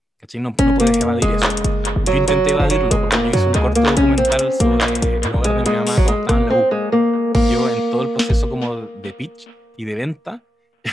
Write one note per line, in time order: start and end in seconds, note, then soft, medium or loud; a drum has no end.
0.59 1.02 F#1 loud
0.59 0.76 C#4 loud
0.59 closed hi-hat medium
0.80 1.20 A#3 medium
0.80 closed hi-hat medium
0.80 open hi-hat medium
0.87 closed hi-hat medium
0.94 closed hi-hat medium
1.01 1.21 F#2 loud
1.01 closed hi-hat medium
1.22 1.63 F1 loud
1.22 2.02 G#3 loud
1.22 closed hi-hat medium
1.43 clap loud
1.43 closed hi-hat soft
1.50 closed hi-hat medium
1.57 closed hi-hat medium
1.64 1.95 F#1 loud
1.64 closed hi-hat medium
1.85 closed hi-hat medium
1.96 2.57 F#1 loud
2.06 2.24 F#3 medium
2.06 closed hi-hat medium
2.28 2.58 F#3 loud
2.28 closed hi-hat medium
2.49 closed hi-hat medium
2.59 2.90 F#1 loud
2.59 2.68 F3 medium
2.70 2.88 F#3 medium
2.70 closed hi-hat medium
2.91 3.32 F#1 loud
2.91 3.09 G#3 medium
2.91 closed hi-hat loud
3.12 3.30 A#3 medium
3.12 clap loud
3.12 closed hi-hat medium
3.33 3.54 F#2 loud
3.33 3.51 F#3 medium
3.33 closed hi-hat medium
3.54 3.88 C#2 loud
3.54 3.72 G#3 loud
3.54 closed hi-hat medium
3.75 3.93 A#3 medium
3.75 closed hi-hat medium
3.86 3.96 A#1 loud
3.86 clap loud
3.97 4.37 A#1 loud
3.97 4.14 C#4 loud
3.97 closed hi-hat medium
4.18 4.58 C4 medium
4.18 closed hi-hat medium
4.18 open hi-hat medium
4.25 closed hi-hat medium
4.32 closed hi-hat medium
4.39 closed hi-hat medium
4.60 5.01 A#1 loud
4.60 5.41 A#3 medium
4.60 closed hi-hat medium
4.81 clap loud
4.81 closed hi-hat soft
4.88 closed hi-hat medium
4.95 closed hi-hat medium
5.02 5.25 A#1 loud
5.02 closed hi-hat medium
5.23 5.33 A#2 loud
5.23 closed hi-hat medium
5.34 5.64 A#1 loud
5.44 5.62 G#3 medium
5.44 closed hi-hat medium
5.66 5.96 G#3 loud
5.66 closed hi-hat medium
5.87 open hi-hat medium
5.97 6.06 F#3 medium
5.97 kick loud
6.08 6.26 G#3 medium
6.08 closed hi-hat medium
6.29 6.46 A#3 medium
6.29 kick loud
6.29 cross-stick medium
6.29 closed hi-hat loud
6.50 6.68 C4 medium
6.71 6.89 G#3 medium
6.92 7.32 A#3 medium
7.35 8.57 A#3 medium
7.35 kick loud
7.35 crash medium
8.19 snare medium
8.30 kick medium